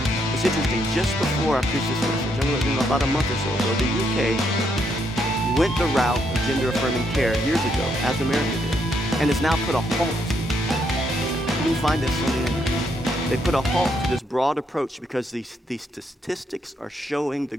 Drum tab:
CC |x---x---x---x---|x---x---x---x---|x---x---x---x---|----------------|
HH |----------------|----------------|----------------|o-o-o-o-o-o-o-o-|
SD |-o--o-------o---|-o--o-------o---|----o-------o-o-|-o--o-------o---|
BD |o-----o---o-----|o-------o-o---o-|o-----o---------|o-------o-o---o-|

CC |----------------|----------------|----------------|----------------|
HH |o-o-o-o-o-o-o-o-|o-o-o-o-o-o-o-o-|o-o-o-o-o-o-o-o-|o-o-o-o-o-o-o-o-|
SD |----o-------o---|-o--o-------o---|----o-------o---|----o-------o---|
BD |o-------o-o---o-|--------o-o---o-|o-------o-o---o-|--------o-o---o-|

CC |----------------|
HH |o-o-o-o-o-o-o-o-|
SD |-o--o-------o---|
BD |o-------o-o---o-|